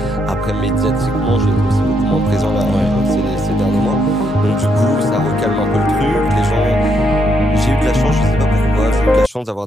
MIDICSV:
0, 0, Header, 1, 5, 480
1, 0, Start_track
1, 0, Key_signature, -4, "major"
1, 0, Tempo, 555556
1, 153, Time_signature, 4, 2, 24, 8
1, 8004, End_track
2, 0, Start_track
2, 0, Title_t, "Soft synth lead"
2, 0, Program_c, 0, 80
2, 3994, Note_on_c, 0, 75, 92
2, 4472, Note_on_c, 0, 77, 98
2, 4485, Note_off_c, 0, 75, 0
2, 4952, Note_on_c, 0, 79, 105
2, 4965, Note_off_c, 0, 77, 0
2, 5192, Note_on_c, 0, 80, 118
2, 5205, Note_off_c, 0, 79, 0
2, 5673, Note_on_c, 0, 75, 97
2, 5686, Note_off_c, 0, 80, 0
2, 7113, Note_off_c, 0, 75, 0
2, 7834, Note_on_c, 0, 72, 114
2, 8004, Note_off_c, 0, 72, 0
2, 8004, End_track
3, 0, Start_track
3, 0, Title_t, "Analog synth pad"
3, 0, Program_c, 1, 89
3, 0, Note_on_c, 1, 51, 77
3, 0, Note_on_c, 1, 56, 71
3, 0, Note_on_c, 1, 60, 87
3, 3983, Note_off_c, 1, 60, 0
3, 3992, Note_on_c, 1, 58, 86
3, 8004, Note_off_c, 1, 51, 0
3, 8004, Note_off_c, 1, 56, 0
3, 8004, Note_off_c, 1, 58, 0
3, 8004, End_track
4, 0, Start_track
4, 0, Title_t, "Synth arpeggio sound"
4, 0, Program_c, 2, 84
4, 32, Note_on_c, 2, 48, 73
4, 78, Note_off_c, 2, 48, 0
4, 152, Note_on_c, 2, 51, 100
4, 266, Note_off_c, 2, 51, 0
4, 273, Note_on_c, 2, 44, 75
4, 319, Note_off_c, 2, 44, 0
4, 395, Note_on_c, 2, 44, 73
4, 470, Note_off_c, 2, 44, 0
4, 514, Note_on_c, 2, 44, 75
4, 590, Note_off_c, 2, 44, 0
4, 633, Note_on_c, 2, 44, 78
4, 709, Note_off_c, 2, 44, 0
4, 753, Note_on_c, 2, 48, 77
4, 829, Note_off_c, 2, 48, 0
4, 872, Note_on_c, 2, 48, 75
4, 918, Note_off_c, 2, 48, 0
4, 992, Note_on_c, 2, 51, 99
4, 1106, Note_off_c, 2, 51, 0
4, 1111, Note_on_c, 2, 44, 81
4, 1158, Note_off_c, 2, 44, 0
4, 1233, Note_on_c, 2, 44, 76
4, 1309, Note_off_c, 2, 44, 0
4, 1352, Note_on_c, 2, 44, 76
4, 1428, Note_off_c, 2, 44, 0
4, 1472, Note_on_c, 2, 44, 79
4, 1549, Note_off_c, 2, 44, 0
4, 1592, Note_on_c, 2, 48, 80
4, 1668, Note_off_c, 2, 48, 0
4, 1712, Note_on_c, 2, 48, 76
4, 1758, Note_off_c, 2, 48, 0
4, 1833, Note_on_c, 2, 51, 101
4, 1947, Note_off_c, 2, 51, 0
4, 1953, Note_on_c, 2, 44, 75
4, 1999, Note_off_c, 2, 44, 0
4, 2073, Note_on_c, 2, 44, 83
4, 2149, Note_off_c, 2, 44, 0
4, 2194, Note_on_c, 2, 44, 76
4, 2270, Note_off_c, 2, 44, 0
4, 2314, Note_on_c, 2, 44, 72
4, 2389, Note_off_c, 2, 44, 0
4, 2433, Note_on_c, 2, 48, 76
4, 2509, Note_off_c, 2, 48, 0
4, 2552, Note_on_c, 2, 48, 81
4, 2598, Note_off_c, 2, 48, 0
4, 2673, Note_on_c, 2, 51, 102
4, 2787, Note_off_c, 2, 51, 0
4, 2793, Note_on_c, 2, 44, 74
4, 2838, Note_off_c, 2, 44, 0
4, 2913, Note_on_c, 2, 44, 76
4, 2989, Note_off_c, 2, 44, 0
4, 3032, Note_on_c, 2, 44, 82
4, 3108, Note_off_c, 2, 44, 0
4, 3152, Note_on_c, 2, 44, 77
4, 3229, Note_off_c, 2, 44, 0
4, 3273, Note_on_c, 2, 48, 78
4, 3349, Note_off_c, 2, 48, 0
4, 3393, Note_on_c, 2, 48, 101
4, 3439, Note_off_c, 2, 48, 0
4, 3513, Note_on_c, 2, 51, 81
4, 3589, Note_off_c, 2, 51, 0
4, 3633, Note_on_c, 2, 55, 99
4, 3678, Note_off_c, 2, 55, 0
4, 3754, Note_on_c, 2, 44, 75
4, 3799, Note_off_c, 2, 44, 0
4, 3873, Note_on_c, 2, 51, 74
4, 3949, Note_off_c, 2, 51, 0
4, 3994, Note_on_c, 2, 44, 84
4, 4069, Note_off_c, 2, 44, 0
4, 4114, Note_on_c, 2, 44, 76
4, 4190, Note_off_c, 2, 44, 0
4, 4235, Note_on_c, 2, 63, 73
4, 4310, Note_off_c, 2, 63, 0
4, 4354, Note_on_c, 2, 48, 75
4, 4399, Note_off_c, 2, 48, 0
4, 4474, Note_on_c, 2, 51, 99
4, 4587, Note_off_c, 2, 51, 0
4, 4594, Note_on_c, 2, 44, 81
4, 4639, Note_off_c, 2, 44, 0
4, 4715, Note_on_c, 2, 44, 74
4, 4790, Note_off_c, 2, 44, 0
4, 4835, Note_on_c, 2, 44, 77
4, 4910, Note_off_c, 2, 44, 0
4, 4954, Note_on_c, 2, 44, 86
4, 5030, Note_off_c, 2, 44, 0
4, 5074, Note_on_c, 2, 63, 78
4, 5149, Note_off_c, 2, 63, 0
4, 5195, Note_on_c, 2, 48, 78
4, 5239, Note_off_c, 2, 48, 0
4, 5313, Note_on_c, 2, 51, 102
4, 5427, Note_off_c, 2, 51, 0
4, 5434, Note_on_c, 2, 44, 82
4, 5479, Note_off_c, 2, 44, 0
4, 5554, Note_on_c, 2, 44, 77
4, 5629, Note_off_c, 2, 44, 0
4, 5674, Note_on_c, 2, 44, 74
4, 5749, Note_off_c, 2, 44, 0
4, 5794, Note_on_c, 2, 44, 75
4, 5869, Note_off_c, 2, 44, 0
4, 5913, Note_on_c, 2, 63, 83
4, 5989, Note_off_c, 2, 63, 0
4, 6034, Note_on_c, 2, 48, 74
4, 6079, Note_off_c, 2, 48, 0
4, 6153, Note_on_c, 2, 51, 99
4, 6267, Note_off_c, 2, 51, 0
4, 6272, Note_on_c, 2, 44, 76
4, 6318, Note_off_c, 2, 44, 0
4, 6392, Note_on_c, 2, 44, 81
4, 6468, Note_off_c, 2, 44, 0
4, 6512, Note_on_c, 2, 44, 79
4, 6589, Note_off_c, 2, 44, 0
4, 6631, Note_on_c, 2, 44, 76
4, 6708, Note_off_c, 2, 44, 0
4, 6751, Note_on_c, 2, 63, 78
4, 6828, Note_off_c, 2, 63, 0
4, 6871, Note_on_c, 2, 48, 84
4, 6917, Note_off_c, 2, 48, 0
4, 6991, Note_on_c, 2, 51, 105
4, 7106, Note_off_c, 2, 51, 0
4, 7112, Note_on_c, 2, 44, 80
4, 7158, Note_off_c, 2, 44, 0
4, 7233, Note_on_c, 2, 44, 79
4, 7309, Note_off_c, 2, 44, 0
4, 7353, Note_on_c, 2, 44, 83
4, 7429, Note_off_c, 2, 44, 0
4, 7474, Note_on_c, 2, 44, 77
4, 7549, Note_off_c, 2, 44, 0
4, 7593, Note_on_c, 2, 63, 78
4, 7669, Note_off_c, 2, 63, 0
4, 7714, Note_on_c, 2, 48, 76
4, 7759, Note_off_c, 2, 48, 0
4, 7832, Note_on_c, 2, 51, 99
4, 7946, Note_off_c, 2, 51, 0
4, 7953, Note_on_c, 2, 44, 77
4, 7998, Note_off_c, 2, 44, 0
4, 8004, End_track
5, 0, Start_track
5, 0, Title_t, "Sub bass"
5, 0, Program_c, 3, 38
5, 0, Note_on_c, 3, 32, 84
5, 3969, Note_off_c, 3, 32, 0
5, 3993, Note_on_c, 3, 32, 87
5, 8004, Note_off_c, 3, 32, 0
5, 8004, End_track
0, 0, End_of_file